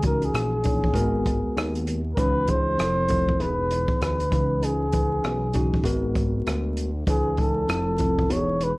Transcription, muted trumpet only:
0.06 0.26 A#4 medium
0.25 1.88 G#4 medium
2.13 2.21 A#4 medium
2.19 2.51 B4 loud
2.50 3.43 C5 loud
3.41 4.02 B4 medium
4.03 4.65 B4 medium
4.64 5.86 G#4 medium
7.09 7.41 G#4 medium
7.40 8.34 A4 medium
8.32 8.65 C#5 medium
8.63 8.78 B4 loud

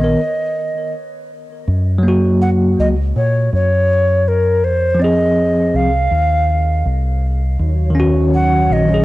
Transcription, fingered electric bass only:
0.00 0.15 A#1 medium
1.68 2.75 F#2 medium
2.79 3.11 C#2 medium
3.16 3.48 A#2 medium
3.53 4.63 F#2 medium
4.63 5.71 F2 medium
5.74 6.07 C2 medium
6.11 6.82 D#2 medium
6.85 7.56 C2 medium
7.59 8.67 D#2 medium
8.70 9.03 A#1 medium

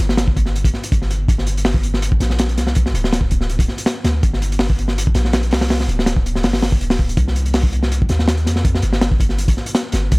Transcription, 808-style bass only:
0.00 0.72 G1 loud
0.92 1.27 G1 medium
1.28 2.19 G1 loud
2.20 2.59 A#1 loud
2.57 2.93 C2 medium
2.94 3.66 D1 loud
4.04 4.21 D2 medium
4.23 5.14 G1 medium
5.15 5.53 A#1 medium
5.52 5.87 C2 medium
5.88 6.45 D1 medium
6.44 6.82 G1 medium
6.81 7.16 D1 loud
7.17 8.08 C2 loud
8.10 8.48 D#2 loud
8.47 8.82 F2 medium
8.83 9.55 G1 loud
9.94 10.10 G1 medium
10.12 10.18 C2 loud

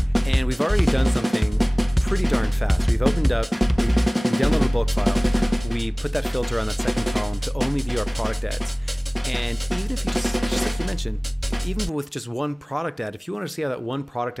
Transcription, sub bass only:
0.00 0.50 F1 loud
0.69 0.96 F1 loud
0.97 1.14 A#1 medium
1.52 2.68 F1 loud
2.70 3.41 F1 loud
3.61 3.87 F1 loud
3.88 4.05 A#1 medium
4.43 5.23 F1 loud
5.24 5.35 F1 medium
5.34 5.59 D#1 loud
5.60 11.41 F1 medium
11.42 11.89 F1 medium

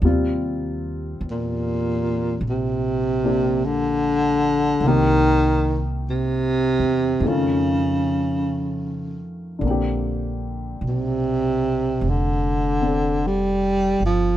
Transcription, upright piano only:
0.04 4.83 C3 soft
0.04 4.83 G3 soft
0.04 4.83 C4 soft
0.04 4.83 F4 soft
3.23 4.83 A#3 soft
3.23 4.84 D4 soft
3.23 4.84 G4 soft
4.83 7.21 D#3 soft
4.83 7.23 A#3 soft
4.83 7.24 C4 soft
4.88 7.25 G4 soft
7.23 9.63 D#3 soft
7.23 9.64 A3 soft
7.23 9.65 C#4 soft
7.28 9.66 F4 soft
9.59 14.37 D3 soft
9.59 14.37 A#3 soft
9.66 12.80 C4 soft
9.66 14.37 G4 soft
12.81 14.37 C4 soft
12.81 14.37 D4 soft
12.81 14.37 A4 soft

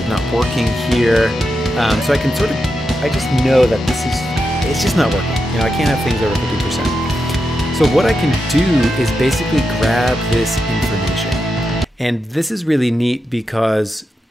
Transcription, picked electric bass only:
0.00 0.15 E1 loud
0.17 0.40 C2 loud
0.42 0.87 D#2 loud
0.91 1.14 D#2 medium
1.16 1.39 D#2 loud
1.41 1.64 D#2 medium
1.66 1.88 D#2 loud
1.91 2.13 D#2 medium
2.15 2.38 D#2 medium
2.40 2.85 D#2 loud
2.89 3.12 D#2 medium
3.14 3.36 D#2 medium
3.38 3.61 D#2 medium
3.63 3.86 D#2 medium
3.87 4.10 D#2 medium
4.13 4.35 D#2 medium
4.37 4.83 E1 medium
4.87 5.09 E1 medium
5.12 5.34 E1 medium
5.36 5.59 E1 loud
5.61 5.84 E1 loud
5.86 6.09 E1 medium
6.10 6.33 E1 medium
6.36 6.81 E1 medium
6.85 7.08 E1 medium
7.10 7.33 E1 medium
7.34 7.57 E1 medium
7.59 7.82 E1 loud
7.84 8.07 E1 medium
8.09 8.32 E1 medium
8.33 8.79 A1 medium
8.83 9.06 A1 medium
9.08 9.31 A1 loud
9.33 9.56 A1 loud
9.58 9.81 A1 loud
9.83 10.06 A1 loud
10.08 10.31 A1 medium
10.33 10.78 A1 medium
10.83 11.06 A1 medium
11.07 11.30 A1 loud
11.32 11.55 A1 loud
11.58 11.80 A1 medium

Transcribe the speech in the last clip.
of not working here. Um, so I can sort of I just know that this is it's just not working. You know, I can't have things over fifty percent. So what I can do is basically grab this information, and this is really neat because